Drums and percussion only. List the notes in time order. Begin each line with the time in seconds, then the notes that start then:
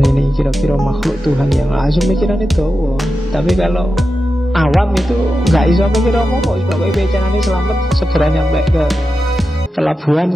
0.05 kick, closed hi-hat
0.54 closed hi-hat
1.03 clap, closed hi-hat
1.52 kick, closed hi-hat
2.01 closed hi-hat
2.50 kick, closed hi-hat
3.00 clap, closed hi-hat
3.49 kick, closed hi-hat
3.98 kick, closed hi-hat
4.74 kick
4.97 snare, closed hi-hat
5.47 closed hi-hat
5.95 closed hi-hat
6.44 kick, closed hi-hat
6.72 cross-stick
6.94 snare
7.43 closed hi-hat
7.92 kick, closed hi-hat
8.67 kick
8.90 snare, closed hi-hat
9.39 kick, closed hi-hat